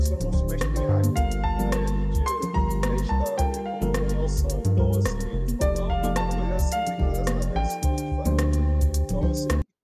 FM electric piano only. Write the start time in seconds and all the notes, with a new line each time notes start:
Already playing: D3 D4 G4 C5
0.32 D3 D4 G4 C5
0.75 D3 D4 G4 C5
1.15 G3 F4 A4 A#4
1.58 G3 F4 A4 A#4
2.53 G3 F4 G4
2.58 A#4
3.38 G3 F4 A4 A#4
3.81 G3 F4 A4 A#4
4.77 G3 F4 A4 A#4
5.60 F3 D#4 G4 A4 D5
6.02 F3 D#4 G4 A4 D5
6.98 F3 D#4 G4 A4
7.02 D5
7.82 D3 D4 G4 C5
8.24 D3 D4 G4 C5
9.21 D3 D4 G4 C5